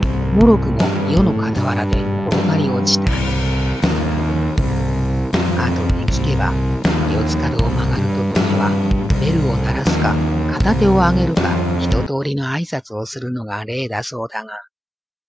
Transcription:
<<
  \new Staff \with { instrumentName = "Fingered electric bass" } { \clef bass \time 4/4 \key c \dorian \tempo 4 = 80 c,4 g,8 a,8 g,4 g,4 | c,4 ees,4 c,4 f,4 | c,4 ees,4 c,8 g,8 g,4 | c,4 ees,4 c,4 f,4 | }
  \new DrumStaff \with { instrumentName = "Drums" } \drummode { \time 4/4 <hho bd>8 bd8 <hho sn>8 bd8 hho8 bd8 <hho sn>4 | <cymc bd>4 <hho sn>4 <hho bd>4 <hho sn>8. bd16 | <hho bd>4 <hho sn>4 <hho bd>4 <hho sn>8. bd16 | <hho bd>4 <hho sn>4 <hho bd>4 <hho sn>8. bd16 | }
>>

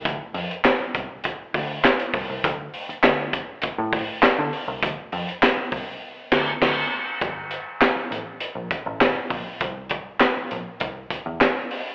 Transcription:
<<
  \new Staff \with { instrumentName = "Picked electric bass" } { \clef bass \time 4/4 \key d \minor \tempo 4 = 100 d,16 r16 f,16 r8. c,16 r8. d,8 r8 c,16 c,16 | d,8 r8 d,8 r8. a,8 r8 d16 r16 c,16 | d,16 r16 f,16 r8. c,16 r8. d,8 d,8 r8 | g,,8. r8. a,,16 r8 bes,,16 r16 a,,16 g,,16 r16 bes,,16 r16 |
c,8. r8. bes,,16 r16 c,8 r16 e,16 r4 | }
  \new DrumStaff \with { instrumentName = "Drums" } \drummode { \time 4/4 <hh bd>8 hho16 hh16 <hc hh sn>8 <hh bd>8 <hh bd>8 <hho bd>8 <hc hh sn>16 hh16 <hho bd>8 | <hh bd>8 hho16 hh16 <hc hh sn>8 <hh bd>8 <hh bd>8 <hho bd>8 <hc hh sn>8 hho8 | <hh bd>8 hho16 hh16 <hc hh sn>8 <hho bd>8 r8 <cymc bd sn>8 <cymc bd sn>4 | <hh bd>8 hh8 <hc hh sn>8 hh8 hh8 <hh bd>8 <hc hh sn>8 <hho bd>8 |
<hh bd>8 <hh bd>8 <hc hh sn>8 hh8 <hh bd>8 <hh bd>8 <hc hh sn>8 hho8 | }
>>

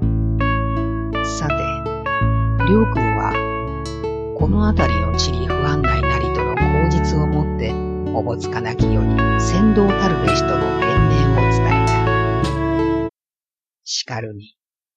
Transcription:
<<
  \new Staff \with { instrumentName = "Clean electric guitar" } { \time 3/4 \key a \major \tempo 4 = 82 r8 cis''4 d''8 e''8. cis''16~ | cis''8 b'8 a'8 cis''4 r8 | r8 cis''4 d''8 e''16 cis''8 b'16 | a'2~ a'8 r8 |
r8 cis''4 d''8 e''8. cis''16~ | cis''8 b'8 a'8 cis''4 r8 | }
  \new Staff \with { instrumentName = "Cello" } { \time 3/4 \key a \major r2. | r2. | r2. | r2. |
fis'2.~ | fis'2 e'4 | }
  \new Staff \with { instrumentName = "Nylon-string guitar" } { \time 3/4 \key a \major << { a8 cis'8 e'8 a'8 e'8 a'8 | r8 cis'8 e'8 a'8 cis'16 e'16 a'8 | r8 e'8 fis'8 fis'8 fis'8 fis'8 | <fis a d' fis'>8 a8 d'8 fis'8 d'8 fis'8 |
<e cis' e' a'>4 e'8 a'8 e'8 a'8 | r8 cis'8 cis'16 e'16 a'8 e'8 a'8 | } \\ { a,2. | a,2. | e2. | d2. |
a,2. | a,2. | } >> }
  \new Staff \with { instrumentName = "String section" } { \time 3/4 \key a \major r2. | r2. | r2. | r2. |
<cis a e'>2.~ | <cis a e'>2. | }
  \new Staff \with { instrumentName = "Fretless electric bass" } { \clef bass \time 3/4 \key a \major a,,2 cis,4 | a,,2 cis,4 | e,,2 cis,4 | d,2 fis,4 |
a,,2 cis,4 | a,,2 cis,4 | }
  \new DrumStaff \with { instrumentName = "Drums" } \drummode { \time 3/4 r4 r4 r4 | r4 r4 r4 | r4 r4 r4 | r4 r4 r4 |
bd4 cymr4 <cymr sn>8 cymr8 | <bd cymr>4 cymr4 <cymr sn>8 cymr8 | }
>>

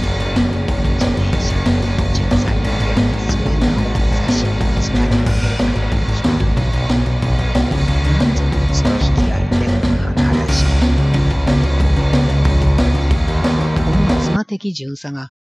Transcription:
<<
  \new Staff \with { instrumentName = "Picked electric bass" } { \clef bass \time 4/4 \key gis \minor \tempo 4 = 183 fis,,8 fis,,8 fis,,8 fis,,8 fis,,8 fis,,8 fis,,8 fis,,8 | fis,,8 fis,,8 fis,,8 fis,,8 fis,,4 g,,8 gis,,8 | gis,,8 gis,,8 gis,,8 gis,,8 gis,,8 gis,,8 gis,,8 gis,,8 | gis,,8 gis,,8 gis,,8 gis,,8 gis,,4 gis,,8 gis,,8 |
gis,,8 gis,,8 gis,,8 gis,,8 gis,,8 gis,,8 dis,8 gis,,8 | b,,8 b,,8 b,,8 b,,8 b,,8 b,,8 bis,,8 cis,8 | cis,8 cis,8 cis,8 cis,8 cis,8 cis,8 gis,8 cis,8 | fis,,8 fis,,8 fis,,8 fis,,8 fis,,8 fis,,8 cis,8 dis,8 |
cis,8 cis,8 cis,8 cis,8 cis,8 cis,8 cis,8 cis,8 | cis,8 cis,8 cis,8 cis,8 cis,4 cis,8 cis,8 | dis,8 dis,8 dis,8 dis,8 dis,8 dis,8 dis,8 dis,8 | }
  \new DrumStaff \with { instrumentName = "Drums" } \drummode { \time 4/4 cymc8 cymc8 <cymc sn>8 cymc8 <cymc bd>8 <cymc bd>8 <cymc sn>8 cymc8 | <cymc bd>8 cymc8 <cymc sn>8 cymc8 <cymc bd>8 <cymc bd>8 <cymc sn>8 <cymc bd>8 | cymc8 cymc8 <cymc sn>8 cymc8 <cymc bd>8 <cymc bd>8 <cymc sn>8 cymc8 | <cymc bd>8 cymc8 <cymc sn>8 cymc8 <cymc bd>8 <cymc bd>8 sn8 sn8 |
<cymc bd>8 cymc8 <cymc sn>8 cymc8 <cymc bd>8 cymc8 <cymc sn>8 <cymc bd>8 | <cymc bd>8 cymc8 <cymc sn>8 cymc8 <cymc bd>8 cymc8 <cymc sn>8 <cymc bd>8 | cymc8 cymc8 <cymc sn>8 cymc8 <cymc bd>8 cymc8 <cymc sn>8 <cymc bd>8 | <bd sn>4 sn8 sn8 <bd sn>4 sn8 sn8 |
<cymc bd>8 cymc8 <cymc sn>8 cymc8 <cymc bd>8 <cymc bd>8 <cymc sn>8 cymc8 | <cymc bd>8 cymc8 <cymc sn>8 cymc8 <cymc bd>8 <cymc bd>8 <cymc sn>8 cymc8 | <cymc bd>8 cymc8 <cymc sn>8 cymc8 <cymc bd>8 <cymc bd>8 <cymc sn>8 cymc8 | }
>>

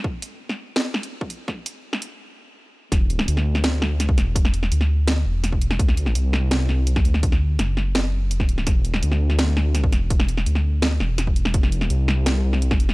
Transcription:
<<
  \new Staff \with { instrumentName = "Detuned saw bass" } { \clef bass \time 4/4 \key d \mixolydian \tempo 4 = 167 r1 | r1 | e,,4 d,4. d,4 e,,8~ | e,,4 d,4. e,,4. |
d,4 c,4. c,4 d,8~ | d,4 fis,,2. | e,,4 d,4. d,4 e,,8~ | e,,4 d,4. e,,4. |
f,,4 c,4. c,4 f,,8 | }
  \new DrumStaff \with { instrumentName = "Drums" } \drummode { \time 4/4 bd8 hh8 r16 sn8. sn8 sn16 hh16 r16 bd16 hh8 | <bd sn>8 hh8 r16 sn16 hh8 r4 r4 | <hh bd sn>8 hh16 sn16 hh16 sn8 sn16 <hh sn>8 sn8 <hh sn>16 bd16 <hh sn>8 | <hh bd>16 sn16 hh16 sn16 hh16 sn8. <hh sn>4 <hh sn>16 bd16 hh16 sn16 |
<hh bd>16 sn16 hh16 sn16 hh8 sn8 <hh sn>8 sn8 hh16 <bd sn>16 hh16 sn16 | <hh bd>16 sn8. <hh sn>8 sn8 <hh sn>4 hh16 <bd sn>16 hh16 sn16 | <hh bd sn>8 hh16 sn16 hh16 sn8 sn16 <hh sn>8 sn8 <hh sn>16 bd16 <hh sn>8 | <hh bd>16 sn16 hh16 sn16 hh16 sn8. <hh sn>8 sn8 <hh sn>16 bd16 hh16 sn16 |
<hh bd>16 sn16 hh16 sn16 hh8 sn8 <hh sn>8. sn16 hh16 <bd sn>16 hh16 sn16 | }
>>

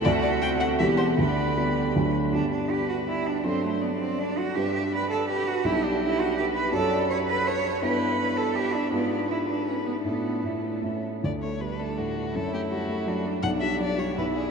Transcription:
<<
  \new Staff \with { instrumentName = "Violin" } { \time 3/4 \key g \major \tempo 4 = 162 d''8 d''8 g''8 fis''8 e''8 c''8 | d''2 r4 | r4 b'4 d''4 | c''4 d''2 |
e''4 d''4 b'4 | g'2 b'4 | \key d \major d''4 b'4 a'4 | g'4 b'4 e''4 |
d''4 b'2 | a'2~ a'8 r8 | d''8 cis''8 b'8 a'8 fis'4 | a'8 g'8 fis'4. r8 |
fis''8 e''8 d''8 cis''8 b'8 gis'8 | }
  \new Staff \with { instrumentName = "Cello" } { \time 3/4 \key g \major fis'2 g'4 | b'2~ b'8 r8 | d'8 d'8 g'8 fis'8 e'8 d'8 | c'8 a8 b8 c'8 d'8 fis'8 |
g'8 g'8 b'8 a'8 g'8 fis'8 | e'8 d'8 e'8 fis'8 g'8 b'8 | \key d \major a'4 cis''8 b'8 cis''4 | b'4. a'8 g'8 d'8 |
b8 b8 e'8 d'8 cis'8 b8 | b4 a4 r4 | r4 d'2 | e'2 d'4 |
d'2 e'4 | }
  \new Staff \with { instrumentName = "Grand piano" } { \time 3/4 \key g \major <d, d>4 <a c' fis'>4 <e,, e, g b g'>4 | <d, d>4 <g b g'>4 <d, d fis a a'>4 | <g, g b g'>2. | <g, fis d' a'>2. |
<g, g d' b'>2. | <b,, g d' d''>2. | \key d \major <fis, fis fis' d''>2. | <g, b e' b'>2. |
<gis, d' eis' b'>2. | <a, d' e' e''>4 <a, d' e' e''>4 <a, cis' e' e''>4 | d,8 a8 g8 a8 a,8 a8 | fis,8 a8 g8 a8 fis8 a8 |
b,,8 g8 fis8 g8 b,,8 <e' d''>8 | }
>>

